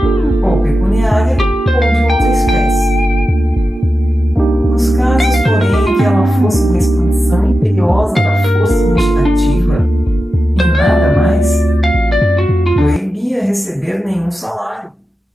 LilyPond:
<<
  \new Staff \with { instrumentName = "Lead electric guitar" } { \time 4/4 \key g \minor \tempo 4 = 111 g'8 r2 g'8 c''16 f''8 g''16~ | g''8 g''2 r4. | r4. g''16 f''16 c''16 bes'16 g'16 f'16 c'4 | r2. f''8 bes'8~ |
bes'8 f'8 d'8 r2 c''16 d''16~ | d''4.~ d''16 eis''8 d''8 fis'8 eis'16 d'8 | }
  \new Staff \with { instrumentName = "Tine electric piano" } { \time 4/4 \key g \minor <bes d' f' a'>1 | <bes d' f' a'>1 | <bes d' ees' g'>1 | <bes d' ees' g'>1 |
<bes d' f' a'>1 | <a c' eis' fis'>1 | }
  \new Staff \with { instrumentName = "Sub bass" } { \clef bass \time 4/4 \key g \minor g,,8 g,,4. d,8 g,,16 g,,16 d,4 | g,,8 g,,4. d,8 g,,16 g,,16 d,4 | c,8 c,4. g,8 c,16 c,16 g,4 | c,8 c,4. g,8 c,16 c,16 g,4 |
g,,8 g,,4. d,8 g,,16 g,,16 d,4 | d,8 d,4. a,,8 fis,8 eis,8 d,8 | }
>>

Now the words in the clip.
ou pecuniária ou de outra espécie. Nos casos, porém, em que ela fosse uma expansão imperiosa da força imaginativa e nada mais, proibia receber nenhum salário